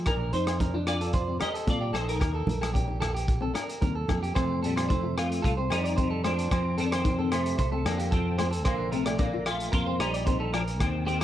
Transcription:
0.06 fingered electric bass A#1, clean electric guitar D4 A#4, kick, cross-stick, closed hi-hat, muted conga, low agogo
0.33 fingered electric bass F2, nylon-string guitar F3, clean electric guitar D#4 C5, closed hi-hat, muted conga
0.47 cross-stick, closed hi-hat, low agogo
0.60 nylon-string guitar D4, clean electric guitar A#4, kick, closed hi-hat, high conga
0.74 clean electric guitar D4, nylon-string guitar F4
0.87 clean electric guitar F4 D5, cross-stick, closed hi-hat, low agogo
1.01 clean electric guitar A4, closed hi-hat
1.13 clean electric guitar C5, kick, closed hi-hat, muted conga
1.28 nylon-string guitar C4
1.40 nylon-string guitar D4, clean electric guitar G4 A#4 D#5, cross-stick, closed hi-hat, high conga, low agogo
1.54 clean electric guitar A4, closed hi-hat
1.67 fingered electric bass A#2, nylon-string guitar C4, clean electric guitar F4 D5, kick, closed hi-hat, high conga
1.81 clean electric guitar G4
1.92 fingered electric bass A#1, nylon-string guitar A#3, clean electric guitar D#4 A4 C5, cross-stick, closed hi-hat, muted conga, low agogo
2.08 clean electric guitar D#4 A#4, closed hi-hat
2.20 fingered electric bass D#2, clean electric guitar A#4, kick, cross-stick, closed hi-hat, muted conga, low agogo
2.35 clean electric guitar A4
2.47 fingered electric bass A#1, nylon-string guitar A#3, closed hi-hat, muted conga, high conga, low conga
2.61 clean electric guitar A4, cross-stick, closed hi-hat, low agogo
2.74 clean electric guitar G4, muted nylon-string guitar stroke, kick, closed hi-hat
2.88 nylon-string guitar D#4
3.00 clean electric guitar A4, cross-stick, closed hi-hat, low conga, low agogo
3.15 clean electric guitar G4, closed hi-hat
3.28 kick, closed hi-hat, muted conga
3.41 nylon-string guitar C4, clean electric guitar A4
3.54 nylon-string guitar D4, clean electric guitar A#4, cross-stick, closed hi-hat, low agogo
3.69 closed hi-hat
3.81 fingered electric bass D#2, nylon-string guitar C4, clean electric guitar A#4, kick, closed hi-hat, high conga
3.95 clean electric guitar A4
4.08 fingered electric bass F2, nylon-string guitar A#3, kick, cross-stick, closed hi-hat, muted conga, high conga, low agogo
4.23 clean electric guitar G4, closed hi-hat
4.35 fingered electric bass F2, clean electric guitar C3 A3 C5, kick, cross-stick, closed hi-hat, low agogo
4.63 clean electric guitar A#2 G3 A4, nylon-string guitar C4, closed hi-hat
4.76 clean electric guitar C5, cross-stick, closed hi-hat, low agogo
4.89 clean electric guitar C3 A3 C5, nylon-string guitar D#4, kick, closed hi-hat
5.03 nylon-string guitar F4
5.17 clean electric guitar A3 F4, cross-stick, closed hi-hat, low agogo
5.32 closed hi-hat
5.42 fingered electric bass C2, clean electric guitar A3 F4 A4, kick, closed hi-hat
5.57 nylon-string guitar C4, clean electric guitar C5
5.70 fingered electric bass F2, clean electric guitar G3 D#4, nylon-string guitar D4, cross-stick, closed hi-hat, low agogo
5.84 clean electric guitar D5, closed hi-hat
5.97 nylon-string guitar C4, clean electric guitar C5, kick, closed hi-hat
6.10 clean electric guitar A4
6.24 clean electric guitar F3 D4 C5, nylon-string guitar A3, cross-stick, closed hi-hat, low agogo
6.39 closed hi-hat
6.51 fingered electric bass F2, clean electric guitar F3 C4 C5, kick, cross-stick, closed hi-hat, low agogo
6.78 clean electric guitar D#3 C4 A4, nylon-string guitar C4, closed hi-hat
6.86 clean electric guitar D4
6.91 clean electric guitar D#3 C4 C5, cross-stick, closed hi-hat, low agogo
7.04 nylon-string guitar D#4, kick, closed hi-hat
7.19 nylon-string guitar C4, clean electric guitar A4
7.32 clean electric guitar C3 A3 C5, cross-stick, closed hi-hat, low agogo
7.46 closed hi-hat
7.58 fingered electric bass C2, clean electric guitar C5, kick, closed hi-hat
7.72 nylon-string guitar C4, clean electric guitar A4
7.85 fingered electric bass F2, clean electric guitar D3 A#3, nylon-string guitar D4, cross-stick, closed hi-hat, low agogo
7.98 clean electric guitar G4, closed hi-hat
8.11 clean electric guitar F3 C4 A4, kick, closed hi-hat
8.38 nylon-string guitar A3, clean electric guitar C5, cross-stick, closed hi-hat, low agogo
8.51 clean electric guitar A4, closed hi-hat
8.65 fingered electric bass A#1, clean electric guitar D3 A#3 C5, kick, cross-stick, closed hi-hat, low agogo
8.92 clean electric guitar C3 A3 A#4, nylon-string guitar C4, closed hi-hat
9.05 clean electric guitar D5, cross-stick, closed hi-hat, low agogo
9.19 clean electric guitar D3 A#3 D5, nylon-string guitar D4, kick, closed hi-hat
9.34 nylon-string guitar F4
9.46 clean electric guitar A3 F4, cross-stick, closed hi-hat, low agogo
9.60 closed hi-hat
9.72 fingered electric bass F2, clean electric guitar A#3 F4 A#4, kick, closed hi-hat
9.86 nylon-string guitar C4, clean electric guitar C5
9.99 fingered electric bass A#1, clean electric guitar G3 D#4, nylon-string guitar D4, cross-stick, closed hi-hat, low agogo
10.14 clean electric guitar D5, closed hi-hat
10.26 nylon-string guitar C4, clean electric guitar C5, kick, closed hi-hat
10.40 clean electric guitar A4
10.53 clean electric guitar F3 D4 A#4, nylon-string guitar A#3, cross-stick, closed hi-hat, low agogo
10.68 closed hi-hat
10.80 fingered electric bass D#2, clean electric guitar D#3 C4, muted clean electric guitar stroke, kick, cross-stick, closed hi-hat, low agogo
11.06 clean electric guitar D#3 C4 G4, nylon-string guitar A#3, closed hi-hat
11.20 clean electric guitar A#4

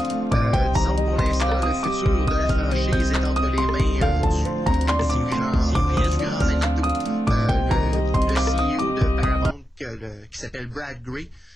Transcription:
Already playing: grand piano D3 F3 A3 C4 D4 D#6, french horn section C4 D4 F4, soft synth lead F5
0.05 closed hi-hat
0.10 grand piano A3, closed hi-hat
0.32 808-style bass A2, soft synth lead D5, grand piano D6, kick, closed hi-hat
0.53 808-style bass C2, grand piano C3 G5, french horn section G4 D#5, soft synth lead C5, kick, closed hi-hat
0.75 808-style bass C2, grand piano D#3 A#5, kick, closed hi-hat
0.97 grand piano G3, soft synth lead D#5, closed hi-hat
1.18 808-style bass C2, grand piano C4 C6, kick, closed hi-hat
1.26 closed hi-hat
1.33 closed hi-hat
1.40 grand piano C5 D6, soft synth lead F5, clap, closed hi-hat
1.51 cross-stick
1.62 grand piano C4 D#6, closed hi-hat
1.83 grand piano G3 D6, closed hi-hat
2.06 808-style bass C2, kick
2.27 808-style bass C2, grand piano C3 D#6, soft synth lead D#5, kick, closed hi-hat
2.49 808-style bass C2, grand piano D#3 F6, kick, closed hi-hat
2.71 grand piano G3, soft synth lead C5, closed hi-hat
2.92 808-style bass C2, grand piano C4 G6, kick, closed hi-hat
3.00 closed hi-hat
3.07 closed hi-hat
3.14 grand piano C5, clap, closed hi-hat
3.25 closed hi-hat
3.36 grand piano C4 D#6, closed hi-hat
3.58 grand piano G3 C6, closed hi-hat
3.69 cross-stick
3.80 808-style bass C2, kick, closed hi-hat
4.01 808-style bass D2, grand piano D3 F5, french horn section D4 F4, soft synth lead A4, kick, closed hi-hat
4.23 808-style bass D2, grand piano F3 A5, kick, closed hi-hat
4.45 grand piano A3, soft synth lead C5, closed hi-hat
4.66 808-style bass D2, grand piano C4 A#5, kick, closed hi-hat
4.74 closed hi-hat
4.81 closed hi-hat
4.88 808-style bass D#2, grand piano D4 C6, soft synth lead D5, clap, closed hi-hat
4.99 cross-stick
5.05 808-style bass D2
5.09 grand piano C4 D6, closed hi-hat
5.32 grand piano A3 C6, closed hi-hat
5.54 808-style bass D2, kick
5.75 808-style bass D2, grand piano D3 D6, soft synth lead C5, kick, closed hi-hat
5.97 808-style bass D2, grand piano F3 D#6, kick, closed hi-hat
6.04 closed hi-hat
6.12 closed hi-hat
6.19 grand piano A3, soft synth lead D5, closed hi-hat
6.40 808-style bass D2, grand piano C4 F6, kick, closed hi-hat
6.62 grand piano D4, soft synth lead F5, clap, closed hi-hat
6.83 grand piano C4 D#6, closed hi-hat
6.89 closed hi-hat
6.95 closed hi-hat
7.00 closed hi-hat
7.06 grand piano A3, closed hi-hat
7.27 808-style bass A2, soft synth lead D5, grand piano D6, kick, closed hi-hat
7.49 808-style bass C2, grand piano C3 G5, french horn section C4 G4 D#5, soft synth lead C5, kick, closed hi-hat
7.71 808-style bass C2, grand piano D#3 A#5, kick, closed hi-hat
7.93 grand piano G3, soft synth lead D#5, closed hi-hat
8.14 808-style bass C2, grand piano C4 C6, kick, closed hi-hat
8.22 closed hi-hat
8.29 closed hi-hat
8.36 grand piano C5 D6, soft synth lead F5, clap, closed hi-hat
8.47 cross-stick
8.58 grand piano C4 D#6, closed hi-hat
8.79 grand piano G3 D6, closed hi-hat
9.01 808-style bass C2, kick
9.23 808-style bass C2, grand piano C3 D#6, soft synth lead D#5, kick, closed hi-hat
9.45 808-style bass C2, grand piano D#3 F6, kick, closed hi-hat

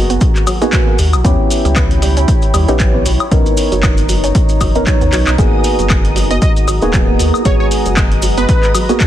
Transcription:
Already playing: sub bass F#1, synth stab A#3 B3 F#4 G#4, ambient pad F#4 A#5
0.10 synth arpeggio sound B3, closed hi-hat, maracas
0.21 kick, closed hi-hat, maracas
0.36 clap, closed hi-hat, maracas
0.47 synth arpeggio sound F#3, open hi-hat, high woodblock, maracas
0.61 synth stab A#3 B3 F#4 G#4, synth arpeggio sound D#4, closed hi-hat, maracas
0.72 synth arpeggio sound F#3, kick, clap, closed hi-hat, maracas
0.87 synth arpeggio sound A#3
0.99 sub bass D#2, synth arpeggio sound G3, ambient pad E4, open hi-hat, maracas
1.13 sub bass A#1, high woodblock, maracas
1.18 ambient pad C#5 G5
1.24 sub bass D#2, synth stab B3 C#4 E4 G4, ambient pad B5, kick, closed hi-hat, maracas
1.50 open hi-hat, maracas
1.65 sub bass C#2, synth arpeggio sound G3, closed hi-hat, maracas
1.76 synth arpeggio sound B3, kick, clap, closed hi-hat, high woodblock, maracas
1.91 closed hi-hat
2.02 synth arpeggio sound G3, open hi-hat, maracas
2.17 synth arpeggio sound C#4, closed hi-hat, maracas
2.28 kick, closed hi-hat, maracas
2.42 closed hi-hat, maracas
2.54 sub bass D#2, synth arpeggio sound G3, open hi-hat, high woodblock, maracas
2.68 sub bass A#1, synth stab B3 C#4 E4 G4, synth arpeggio sound D#4, closed hi-hat, maracas
2.80 synth arpeggio sound G3, kick, clap, closed hi-hat, maracas
2.94 synth arpeggio sound B3
3.06 sub bass B1, synth arpeggio sound F#3, ambient pad D#4, open hi-hat, maracas
3.20 high woodblock, maracas
3.31 sub bass B1, synth stab B3 C#4 D#4 A#4, kick, closed hi-hat, maracas
3.46 closed hi-hat, maracas
3.57 ambient pad A#5, open hi-hat, maracas
3.72 sub bass F#1, synth arpeggio sound F#3, closed hi-hat, maracas
3.83 synth arpeggio sound B3, kick, clap, closed hi-hat, high woodblock, maracas
3.97 closed hi-hat, maracas
4.09 synth arpeggio sound F#3, open hi-hat, maracas
4.24 synth arpeggio sound C#4, closed hi-hat, maracas
4.35 kick, closed hi-hat, maracas
4.49 closed hi-hat, maracas
4.61 sub bass F#1, synth arpeggio sound F#3, kick, open hi-hat, high woodblock, maracas
4.75 sub bass F#1, synth stab B3 C#4 D#4 A#4, synth arpeggio sound D#4, closed hi-hat, maracas
4.87 synth arpeggio sound F#3, synth stab C#4 C#5, kick, clap, closed hi-hat, maracas
5.01 sub bass D#2, synth arpeggio sound B3, closed hi-hat, maracas
5.13 sub bass B1, synth arpeggio sound F#3, clap, open hi-hat, maracas
5.27 sub bass B1, clap, closed hi-hat, high woodblock, maracas
5.38 sub bass G#1, synth stab A#3 B3 F#4 G#4, ambient pad F#4, analog synth pad D#5 D#6, kick, closed hi-hat, maracas
5.64 open hi-hat, maracas
5.79 sub bass F#1, synth arpeggio sound F#3, closed hi-hat, maracas
5.90 synth arpeggio sound A#3, kick, clap, closed hi-hat, high woodblock, maracas
6.05 closed hi-hat
6.16 synth arpeggio sound F#3, open hi-hat, maracas
6.31 synth arpeggio sound B3, digital synth lead D#5, closed hi-hat, maracas
6.42 digital synth lead D#5, kick, closed hi-hat, maracas
6.56 closed hi-hat, maracas
6.68 sub bass G#1, synth arpeggio sound F#3, open hi-hat, high woodblock, maracas
6.82 sub bass D#1, synth stab A#3 B3 F#4 G#4, synth arpeggio sound D#4, closed hi-hat, maracas
6.93 synth arpeggio sound F#3, kick, clap, closed hi-hat, maracas
7.08 synth arpeggio sound A#3
7.19 sub bass D#2, synth arpeggio sound F#3, open hi-hat, maracas
7.34 high woodblock, maracas
7.45 sub bass G#1, synth stab G#3 B3 F#4 G#4, digital synth lead C#5, kick, closed hi-hat, maracas
7.60 digital synth lead C#5
7.71 open hi-hat, maracas
7.85 sub bass F#1, synth arpeggio sound F#3, closed hi-hat, maracas
7.97 synth arpeggio sound A#3, kick, clap, closed hi-hat, high woodblock, maracas
8.12 closed hi-hat
8.22 synth arpeggio sound F#3, open hi-hat, maracas
8.37 synth arpeggio sound B3, digital synth lead B4, closed hi-hat, maracas
8.49 kick, closed hi-hat, maracas
8.63 clap, closed hi-hat, maracas
8.75 synth arpeggio sound F#3, open hi-hat, high woodblock, maracas
8.89 synth stab A#3 B3 F#4 G#4, synth arpeggio sound D#4, closed hi-hat, maracas
9.00 synth arpeggio sound F#3, kick, clap, closed hi-hat, maracas

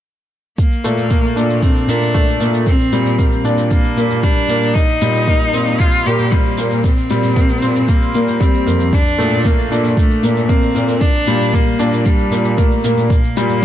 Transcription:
0.58 cello A#3, kick, shaker
0.71 shaker
0.84 cello section A#2, upright piano A3, shaker
0.98 shaker
1.10 upright piano A#3, kick, shaker
1.24 shaker
1.36 cello section A#2, upright piano D4, shaker
1.50 shaker
1.63 cello C4, kick, shaker
1.76 shaker
1.88 cello section A#2, upright piano A#3, cello D4, shaker
2.02 shaker
2.14 upright piano A3, kick, shaker
2.28 shaker
2.40 cello section A#2, upright piano A#3, shaker
2.54 shaker
2.66 cello C4, kick, shaker
2.80 shaker
2.92 cello section A#2, upright piano G3, shaker
3.06 shaker
3.18 upright piano A#3, kick, shaker
3.32 shaker
3.44 cello section A#2, upright piano D4, shaker
3.58 shaker
3.71 cello A#3, kick, shaker
3.84 shaker
3.96 cello section A#2, upright piano A#3, shaker
4.10 shaker
4.23 upright piano G3, cello D4, kick, shaker
4.37 shaker
4.49 cello section A#2, upright piano A#3, shaker
4.63 shaker
4.74 cello D#4, kick, shaker
4.89 shaker
5.01 cello section A#2, upright piano G3, shaker
5.15 shaker
5.28 upright piano A#3, kick, shaker
5.41 shaker
5.54 cello section A#2, upright piano C4, shaker
5.66 shaker
5.79 cello F4, kick, shaker
5.92 shaker
6.05 cello section A#2, upright piano A#3, cello G4, shaker
6.18 shaker
6.32 upright piano G3, cello A#3, kick, shaker
6.45 shaker
6.58 cello section A#2, upright piano A#3, shaker
6.71 shaker
6.84 cello C4, kick, shaker
6.97 shaker
7.10 cello section A#2, upright piano G3, shaker
7.23 shaker
7.36 upright piano A#3, kick, shaker
7.49 shaker
7.62 cello section A#2, upright piano C4, shaker
7.75 shaker
7.88 cello A#3, kick, shaker
8.01 shaker
8.14 cello section A#2, upright piano A#3, shaker
8.28 shaker
8.40 upright piano G3, cello C4, kick, shaker
8.54 shaker
8.66 cello section F2, upright piano A#3, shaker
8.80 shaker
8.93 cello D4, kick, shaker
9.07 shaker
9.18 cello section A#2, upright piano A3, shaker
9.33 shaker
9.44 upright piano A#3, cello A#3, kick, shaker
9.59 shaker
9.71 cello section A#2, upright piano D4, shaker
9.85 shaker
9.97 cello A3, kick, shaker
10.11 shaker
10.23 cello section A#2, upright piano A#3, shaker
10.37 shaker
10.49 upright piano A#3, cello C4, kick, shaker
10.62 shaker
10.75 cello section A#2, upright piano A#3, shaker
10.89 shaker
11.01 cello D4, kick, shaker
11.14 shaker
11.27 cello section A#2, upright piano G3, shaker
11.40 shaker
11.53 upright piano A#3, cello A#3, kick, shaker
11.67 shaker
11.79 cello section A#2, upright piano D4, shaker
11.93 shaker
12.05 cello G3, kick, shaker
12.19 shaker
12.32 cello section A#2, upright piano A#3, shaker
12.45 shaker
12.58 cello A3, upright piano A#3, kick, shaker
12.71 shaker
12.84 cello section A#2, upright piano A#3, shaker
12.97 shaker
13.09 cello A#3, kick, shaker
13.24 shaker
13.36 cello section A#2, upright piano G3, shaker
13.50 shaker

